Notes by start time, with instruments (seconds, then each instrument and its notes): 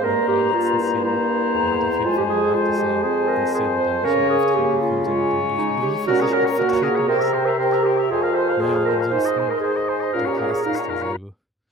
0.02 bassoon G2, french horn A#3, clarinet A#4, oboe C5, flute A#5
0.28 clarinet G4
0.54 french horn A#3, clarinet F4
0.79 clarinet E4
1.04 clarinet E4, oboe C5, flute A#5
1.54 bassoon E2
2.04 bassoon F2, french horn G#3, clarinet F4, oboe C5, flute G#5
2.17 clarinet G4
2.29 clarinet G#4
2.54 clarinet F4, oboe C5, flute G#5
2.79 clarinet G4
3.03 french horn C4, clarinet G#4, oboe C5
3.07 flute G#5
3.28 clarinet A#4
3.54 clarinet G#4, oboe C5, flute G#5
3.79 clarinet C5
4.04 bassoon C#3, french horn C#4, clarinet A#4, oboe C#5, flute G#5
4.30 clarinet G#4
4.54 french horn A#3, clarinet G4
4.81 clarinet F4
5.06 french horn G#3, clarinet F4, oboe C#5, flute G#5
5.57 french horn G#3, clarinet D#4
5.82 clarinet G4
6.07 bassoon A#2, french horn C#4, clarinet F#4, oboe A#4, flute F#5
6.21 clarinet G#4, oboe C#5, flute A#5
6.33 oboe A#4, clarinet A#4, flute F#5
6.45 oboe C#5, flute A#5
6.58 bassoon A#2, french horn A#3, clarinet F#4, oboe A#4, flute F#5
6.69 oboe C#5, flute A#5
6.83 clarinet G#4, oboe A#4, flute F#5
6.96 oboe C#5, flute A#5
7.08 bassoon C3, french horn G4, clarinet A#4, oboe C5, flute G5
7.20 oboe E5, flute A#5
7.34 oboe C5, flute G5
7.45 clarinet C5, oboe E5, flute A#5
7.58 bassoon C3, clarinet A#4, oboe C5, flute G5
7.73 oboe E5, flute A#5
7.83 clarinet G4, oboe C5, flute G5
7.98 oboe E5, flute A#5
8.10 bassoon F2, french horn F4, clarinet G#4, oboe C5, flute G#5
8.22 clarinet A#4, oboe F5, flute C6
8.33 clarinet C5, oboe C5
8.38 flute G#5
8.49 oboe F5, flute C6
8.61 bassoon F2, clarinet G#4, oboe C5, flute G#5
8.75 oboe F5, flute C6
8.85 clarinet A#4, oboe C5, flute G#5
9.01 oboe F5, flute C6
9.10 bassoon G#2, french horn D#4, clarinet C5, oboe C5, flute G#5
9.25 oboe D#5, flute C6
9.38 oboe C5, flute G#5
9.49 clarinet A#4, oboe D#5, flute C6
9.61 bassoon G#2, clarinet G#4, oboe C5, flute G#5
9.76 oboe D#5, flute C6
9.88 clarinet C5, oboe C5, flute G#5
10.00 oboe D#5, flute C6
10.12 bassoon A#2, french horn C#4, clarinet F4, oboe A#4, flute F5
10.25 clarinet G4, oboe C#5, flute A#5
10.38 clarinet G#4, oboe A#4, flute F5
10.51 oboe C#5, flute A#5
10.63 bassoon A#2, french horn D#4, clarinet D#4, oboe A#4
10.67 flute F5
10.76 oboe C#5, flute A#5
10.89 clarinet F4, oboe A#4
10.94 flute F5
11.02 oboe C#5, flute A#5